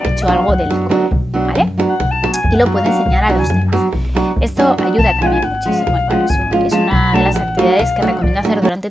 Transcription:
Already playing: D5
0.05 B1, davul high, davul low
0.17 davul high
0.23 F#5
0.27 F#3 B3 D4 F#4 F5, davul high
0.49 F#2 F#5, davul low
0.60 davul high
0.70 F#3 B3 D4 F#4, davul high
0.82 davul high
0.89 F#3 B3 D4 F#4, davul high
1.02 davul high
1.11 B1, davul low
1.34 F#3 B3 D4 F#4
1.45 davul high
1.55 F#2, davul high
1.68 davul high
1.78 F#3 B3 D4 F#4, davul high
1.89 F#5
2.00 B1, davul high, davul low
2.11 A5, davul high
2.22 F#3 B3 D4 F#4, davul high
2.33 G#5
2.44 F#2, davul low
2.54 F#5, davul high
2.65 F#3 B3 D4 F#4, davul high
2.75 F5
2.84 F#3 B3 D4 F#4, davul high
3.05 B1, davul low
3.18 F#5
3.28 F#3 B3 D4 F#4, davul high
3.39 G#5, davul high
3.50 F#2, davul high
3.61 davul high
3.72 F#3 B3 D4 F#4, davul high
3.92 B1, davul high, davul low
4.05 davul high
4.15 F#3 B3 D4 F#4, davul high
4.37 F#2, davul low
4.48 davul high
4.57 F#3 B3 D4 F#4, davul high
4.78 F#3 B3 D4 F#4 F#5, davul high
4.98 B1 A5, davul low
5.21 F3 G#3 C#4 F4 G#5, davul high
5.27 F#5
5.32 G#5, davul high
5.42 G#1 F#5, davul high
5.55 davul high
5.65 F3 G#3 C#4 F4 F5
5.86 B1, davul high, davul low
5.99 davul high
6.09 F3 G#3 C#4 F4 F#5, davul high
6.30 G#1 G#5, davul low
6.42 davul high
6.51 F3 G#3 C#4 F4, davul high
6.71 F3 G#3 C#4 F4 A5, davul high
6.91 B1 B5, davul low
7.04 davul high
7.13 F#3 A3 D4 F#4 A5, davul high
7.26 davul high
7.34 A1 F#5, davul high
7.48 davul high
7.57 F#3 A3 D4 F#4 F5, davul high
7.79 B1, davul high, davul low
7.91 davul high
8.00 F#3 A3 D4 F#4 F#5, davul high
8.08 F5
8.13 F#5, davul high
8.21 A1 D5, davul low
8.34 davul high
8.43 F#3 A3 D4 F#4, davul high
8.56 davul high
8.62 F#3 A3 D4 F#4, davul high

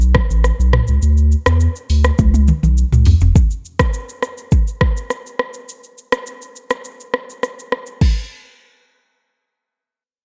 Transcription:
Already playing: B1
0.01 shaker
0.15 kick, cross-stick
0.30 A1, shaker
0.44 cross-stick, shaker
0.59 B1, shaker
0.73 cross-stick, mid tom
0.87 C#2, shaker
1.02 D2, shaker
1.17 shaker
1.32 shaker
1.46 E2, cross-stick, shaker
1.60 shaker
1.76 shaker
1.90 D2, open hi-hat, shaker
2.04 cross-stick, shaker
2.18 C#2, kick, high tom, shaker
2.34 high tom, shaker
2.48 mid tom, shaker
2.63 B1, mid tom, shaker
2.77 shaker
2.92 C#2, mid tom, shaker
3.05 floor tom, open hi-hat, shaker
3.21 F1, floor tom, shaker
3.36 kick, shaker
3.51 shaker
3.65 shaker
3.79 kick, cross-stick, shaker
3.94 shaker
4.09 shaker
4.23 cross-stick, shaker
4.38 shaker
4.52 kick, shaker
4.67 shaker
4.81 kick, cross-stick
4.97 shaker
5.10 cross-stick, shaker
5.26 shaker
5.39 cross-stick
5.54 shaker
5.69 shaker
5.84 shaker
5.98 shaker
6.12 cross-stick, shaker
6.26 shaker
6.42 shaker
6.56 shaker
6.70 cross-stick, shaker
6.84 shaker
7.00 shaker
7.14 cross-stick
7.30 shaker
7.43 cross-stick, shaker
7.59 shaker
7.72 cross-stick
7.86 shaker
8.01 kick, crash

